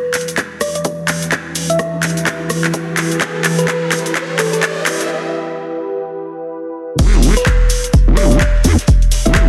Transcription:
Already playing: analog synth pad E3 E4 G4 B4, riser
0.14 clap, open hi-hat, shaker
0.21 closed hi-hat
0.28 closed hi-hat, shaker
0.37 kick, clap, closed hi-hat, shaker
0.61 synth pluck D5, cross-stick, open hi-hat, shaker
0.75 synth pluck D5, closed hi-hat, shaker
0.85 kick, closed hi-hat, shaker
1.08 clap, open hi-hat, shaker
1.22 closed hi-hat, shaker
1.32 kick, clap, closed hi-hat, shaker
1.55 open hi-hat, shaker
1.70 synth pluck E5, closed hi-hat, shaker
1.79 kick, cross-stick, closed hi-hat, shaker
2.03 clap, open hi-hat, shaker
2.10 closed hi-hat
2.17 closed hi-hat, shaker
2.26 kick, clap, closed hi-hat, shaker
2.50 cross-stick, open hi-hat, shaker
2.64 clap, closed hi-hat, shaker
2.74 kick, closed hi-hat, shaker
2.97 clap, open hi-hat, shaker
3.11 closed hi-hat, shaker
3.21 kick, clap, closed hi-hat, shaker
3.44 clap, open hi-hat, shaker
3.59 synth pluck B4, closed hi-hat, shaker
3.68 synth pluck B4, kick, clap, closed hi-hat, shaker
3.92 clap, open hi-hat, shaker
3.99 closed hi-hat
4.06 closed hi-hat, shaker
4.15 kick, clap, closed hi-hat, shaker
4.39 synth pluck A4, clap, open hi-hat, shaker
4.53 synth pluck A4, closed hi-hat, shaker
4.63 kick, clap, closed hi-hat, shaker
4.86 clap, open hi-hat, shaker
5.01 closed hi-hat, shaker
6.99 wobble bass E1, analog synth pad E4 G4 B4, kick, closed hi-hat, crash, shaker
7.13 snare, closed hi-hat
7.23 open hi-hat, shaker
7.37 synth pluck B4, snare, closed hi-hat, shaker
7.46 synth pluck B4, kick, cross-stick, snare, clap, closed hi-hat, shaker
7.70 open hi-hat, shaker
7.84 closed hi-hat, shaker
7.93 kick, closed hi-hat, shaker
8.08 wobble bass E1
8.17 synth pluck D5, cross-stick, open hi-hat, shaker
8.31 synth pluck D5, snare, closed hi-hat, shaker
8.40 kick, snare, clap, closed hi-hat, shaker
8.54 snare
8.64 wobble bass E2, open hi-hat, shaker
8.79 snare, closed hi-hat, shaker
8.88 kick, closed hi-hat, shaker
9.02 closed hi-hat
9.11 snare, open hi-hat, shaker
9.26 wobble bass E1, synth pluck E5, snare, closed hi-hat, shaker
9.35 kick, cross-stick, snare, clap, closed hi-hat, shaker

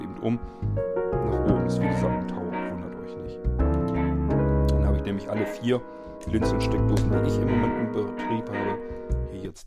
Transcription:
Already playing: grand piano F#3 A#3 C#4 F4 G#4
0.42 muted upright bass stroke
0.62 upright bass G#1
0.77 grand piano A#4 C#5
0.96 grand piano F#4 A#4
1.12 upright bass C2, grand piano F4 G#4
1.32 grand piano D#4 F#4
1.46 upright bass B1, grand piano F#3 B3 C#4 D#4 G#4
1.55 grand piano A#4
1.81 clean electric guitar F3 C4 D4 A4
1.95 clean electric guitar F#3 C#4 D#4 A#4
2.52 clean electric guitar F#3 C#4 D#4 A#4
3.25 muted upright bass stroke
3.44 upright bass B1
3.59 upright bass D2, grand piano E3 C4 D4 E4 A4
3.65 grand piano F3
3.80 upright bass A1
3.94 upright bass D2, clean electric guitar F3 C4 E4 A4
4.28 upright bass C#2, grand piano G#3 C#4 D#4 E4 A#4
4.38 grand piano B4
5.34 clean electric guitar E3 B3 D#4 G#4
6.07 muted upright bass stroke
6.27 upright bass E2
6.41 upright bass A1, grand piano A3 C4 E4 G4 B4
6.78 upright bass A1
7.10 upright bass G#1, grand piano G#3 B3 D#4 F#4 A#4
7.48 clean electric guitar F#3 B3 D#4 A#4
7.69 muted upright bass stroke
8.17 clean electric guitar F#3 B3 D#4 A#4
8.53 clean electric guitar F#3 B3 D#4 A#4
8.90 muted upright bass stroke
9.09 upright bass B1

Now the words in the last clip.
eben um. Nach oben ist wie gesagt ein Tower, wundert euch nicht. Dann habe ich nämlich alle vier Blinzeln-Steckdosen, die ich im Moment im Betrieb habe, hier jetzt